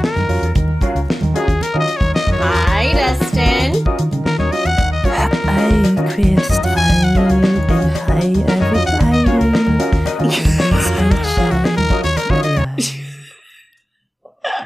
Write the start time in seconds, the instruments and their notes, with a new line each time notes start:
0.00 upright piano C#4 F4, trumpet A#4, snare, muted conga
0.16 fingered electric bass F#2, upright piano D#3, snare, closed hi-hat, muted conga
0.29 fingered electric bass F2, upright piano F#3 C#4 F4, open hi-hat
0.42 fingered electric bass E2, closed hi-hat
0.55 fingered electric bass D#2, upright piano D#3, kick, closed hi-hat, muted conga, low conga
0.68 muted conga
0.81 clean electric guitar C#4 F#4 A#4 F5, upright piano C#4 F4, kick, closed hi-hat, high conga
0.95 fingered electric bass C#2, closed hi-hat
1.08 upright piano C#4 F4, muted clean electric guitar stroke, snare, muted conga
1.21 fingered electric bass D#2, upright piano D#3, muted clean electric guitar stroke, closed hi-hat, muted conga, high conga
1.34 upright piano F#3 C#4 F4, clean electric guitar C#4 F#4 A#4 D#5, trumpet G#4, closed hi-hat
1.48 fingered electric bass D#2, muted clean electric guitar stroke, kick, closed hi-hat
1.61 trumpet A#4, muted clean electric guitar stroke, muted fingered electric bass stroke, closed hi-hat, muted conga, low conga
1.74 fingered electric bass D#3, upright piano F#3 C#4 F4, clean electric guitar C#4 F#4 A#4 D#5
1.80 trumpet D#5
1.87 muted clean electric guitar stroke, closed hi-hat
1.96 trumpet C#5
2.00 fingered electric bass D#2, upright piano D#3, muted clean electric guitar stroke, kick, closed hi-hat, high conga
2.13 upright piano C#4 F4, trumpet D#5, muted clean electric guitar stroke, snare, muted conga
2.27 fingered electric bass F#2, upright piano D#3, clean electric guitar C#4 F#4 A#4 D#5, kick, snare, closed hi-hat
2.32 trumpet C#5
2.39 fingered electric bass F2, upright piano F#3 C#4 F4, muted clean electric guitar stroke, open hi-hat
2.49 trumpet A#4
2.54 fingered electric bass E2, muted clean electric guitar stroke, closed hi-hat
2.66 fingered electric bass D#2, upright piano D#3, trumpet C#5, kick, closed hi-hat, muted conga, low conga
2.80 trumpet A#4, muted conga
2.92 upright piano C#4 F4, clean electric guitar C#4 F#4 A#4 F5, kick, closed hi-hat, high conga
3.01 trumpet G#4
3.07 fingered electric bass C#2, closed hi-hat
3.19 upright piano C#4 F4, trumpet F#4, muted clean electric guitar stroke, snare
3.33 fingered electric bass D#2, upright piano D#3, trumpet A#4, muted clean electric guitar stroke, closed hi-hat, muted conga, high conga
3.46 upright piano F#3 C#4 F4, clean electric guitar C#4 F#4 A#4 D#5, kick, closed hi-hat
3.59 fingered electric bass D#2, muted clean electric guitar stroke, closed hi-hat
3.72 fingered electric bass D#3, muted clean electric guitar stroke, closed hi-hat, muted conga, low conga
3.85 upright piano F#3 C#4 F4, clean electric guitar C#4 F#4 A#4 D#5, kick, muted conga
3.99 fingered electric bass D#3, muted clean electric guitar stroke, closed hi-hat
4.11 fingered electric bass C#3, upright piano D#3, muted clean electric guitar stroke, closed hi-hat, high conga
4.25 fingered electric bass D#3, upright piano C#4 F4, trumpet A#4, muted clean electric guitar stroke, snare
4.38 fingered electric bass D#2, upright piano D#3, clean electric guitar C#4 F#4 A#4 D#5, trumpet C#5, snare, muted conga, high conga
4.52 upright piano F#3 C#4 F4, trumpet D#5, muted clean electric guitar stroke, open hi-hat
4.65 fingered electric bass E2, trumpet F#5, muted clean electric guitar stroke, closed hi-hat
4.78 fingered electric bass D#2, upright piano D#3, kick, closed hi-hat, cowbell, muted conga, low conga
4.92 trumpet D#5, muted conga
5.03 clean electric guitar C#4 F#4 A#4 F5, upright piano C#4 F4, trumpet C#5, kick, closed hi-hat, high conga
5.18 fingered electric bass C#2, trumpet A#4, closed hi-hat
5.31 upright piano C#4 F4, muted clean electric guitar stroke, snare, cowbell, muted conga
5.43 fingered electric bass D#2, upright piano D#3, muted clean electric guitar stroke, closed hi-hat, muted conga, high conga
5.56 upright piano F#3 C#4 F4, clean electric guitar C#4 F#4 A#4 D#5, open hi-hat
5.71 fingered electric bass D#2, muted clean electric guitar stroke, kick, snare, closed hi-hat
5.84 muted clean electric guitar stroke, muted fingered electric bass stroke, closed hi-hat, cowbell, muted conga, low conga
5.96 fingered electric bass D#3, upright piano F#3 C#4 F4, clean electric guitar C#4 F#4 A#4 D#5, closed hi-hat, muted conga
6.10 muted clean electric guitar stroke, closed hi-hat
6.23 fingered electric bass D#2, upright piano D#3, muted clean electric guitar stroke, kick, closed hi-hat, high conga
6.36 upright piano C#4 F4, trumpet C#5, muted clean electric guitar stroke, snare, cowbell, muted conga
6.49 fingered electric bass F#2, upright piano D#3, clean electric guitar C#4 F#4 A#4 D#5, trumpet D#5, kick, snare, closed hi-hat, muted conga
6.63 fingered electric bass F2, upright piano F#3 C#4 F4, trumpet F#5, muted clean electric guitar stroke, open hi-hat
6.76 fingered electric bass E2, trumpet G#5, muted clean electric guitar stroke, closed hi-hat
6.89 fingered electric bass D#2, upright piano D#3, kick, closed hi-hat, cowbell, low conga
7.02 trumpet F#5, closed hi-hat, muted conga
7.15 upright piano C#4 F4, clean electric guitar C#4 F#4 A#4 F5, trumpet D#5, kick, closed hi-hat, high conga
7.29 fingered electric bass C#2, trumpet C#5, closed hi-hat
7.42 upright piano C#4 F4, muted clean electric guitar stroke, snare, cowbell, muted conga
7.55 fingered electric bass D#2, upright piano D#3, muted clean electric guitar stroke, closed hi-hat, high conga
7.68 upright piano F#3 C#4 F4, clean electric guitar C#4 F#4 A#4 D#5, kick, open hi-hat
7.82 fingered electric bass D#2, muted clean electric guitar stroke, closed hi-hat
7.95 muted clean electric guitar stroke, muted fingered electric bass stroke, closed hi-hat, cowbell, low conga
8.08 fingered electric bass D#3, upright piano F#3 C#4 F4, clean electric guitar C#4 F#4 A#4 D#5, kick, closed hi-hat, muted conga
8.21 muted clean electric guitar stroke, closed hi-hat
8.34 fingered electric bass D#2, upright piano D#3, muted clean electric guitar stroke, closed hi-hat, high conga
8.47 upright piano C#4 F4, trumpet A#4, muted clean electric guitar stroke, snare, cowbell
8.60 fingered electric bass F#2, upright piano D#3, clean electric guitar C#4 F#4 A#4 D#5, trumpet C#5, snare, muted conga
8.74 fingered electric bass F2, upright piano F#3 C#4 F4, trumpet D#5, muted clean electric guitar stroke, open hi-hat
8.86 fingered electric bass E2, trumpet F#5, muted clean electric guitar stroke, closed hi-hat
8.99 fingered electric bass D#2, upright piano D#3, kick, closed hi-hat, cowbell, muted conga, low conga
9.12 trumpet D#5, closed hi-hat, muted conga
9.25 clean electric guitar C#4 F#4 A#4 F5, upright piano C#4 F4, trumpet C#5, kick, closed hi-hat, high conga
9.38 fingered electric bass C#2, trumpet A#4, closed hi-hat
9.53 upright piano C#4 F4, muted clean electric guitar stroke, snare, cowbell
9.66 fingered electric bass D#2, upright piano D#3, muted clean electric guitar stroke, muted conga, high conga
9.79 upright piano F#3 C#4 F4, clean electric guitar C#4 F#4 A#4 D#5, closed hi-hat
9.92 fingered electric bass D#2, muted clean electric guitar stroke, kick, snare, closed hi-hat
10.05 clean electric guitar C#4 F#4 A#4 D#5, muted fingered electric bass stroke, closed hi-hat, cowbell, muted conga, low conga
10.18 fingered electric bass D#3, upright piano F#3 C#4 F4, closed hi-hat, muted conga
10.32 muted clean electric guitar stroke, closed hi-hat
10.45 fingered electric bass D#2, upright piano D#3, muted clean electric guitar stroke, kick, closed hi-hat, high conga
10.58 upright piano C#4 F4, trumpet C#5, muted clean electric guitar stroke, snare, cowbell, muted conga
10.71 fingered electric bass F#2, upright piano D#3, clean electric guitar C#4 F#4 A#4 D#5, trumpet A#4, kick, snare, closed hi-hat
10.84 fingered electric bass F2, upright piano F#3 C#4 F4, muted clean electric guitar stroke, open hi-hat
10.98 fingered electric bass E2, trumpet G#4, muted clean electric guitar stroke, closed hi-hat
11.11 fingered electric bass D#2, upright piano D#3, trumpet A#4, kick, closed hi-hat, cowbell, muted conga, low conga
11.24 trumpet G#4, muted conga
11.37 upright piano C#4 F4, clean electric guitar C#4 F#4 A#4 F5, kick, closed hi-hat, high conga
11.51 fingered electric bass C#2, trumpet F#4, closed hi-hat
11.63 upright piano C#4 F4, trumpet G#4, muted clean electric guitar stroke, snare, cowbell
11.77 fingered electric bass D#2, upright piano D#3, trumpet A#4, muted clean electric guitar stroke, closed hi-hat, muted conga, high conga
11.90 upright piano F#3 C#4 F4, clean electric guitar C#4 F#4 A#4 D#5, kick, closed hi-hat
12.04 fingered electric bass D#2, trumpet C#5, muted clean electric guitar stroke, snare, closed hi-hat
12.17 trumpet A#4, muted clean electric guitar stroke, muted fingered electric bass stroke, closed hi-hat, cowbell, low conga
12.30 fingered electric bass D#3, upright piano F#3 C#4 F4, clean electric guitar C#4 F#4 A#4 D#5, trumpet C#5, kick, muted conga
12.43 trumpet D#5, muted clean electric guitar stroke, closed hi-hat
12.56 fingered electric bass D#2, upright piano D#3, trumpet C#5, muted clean electric guitar stroke, closed hi-hat, high conga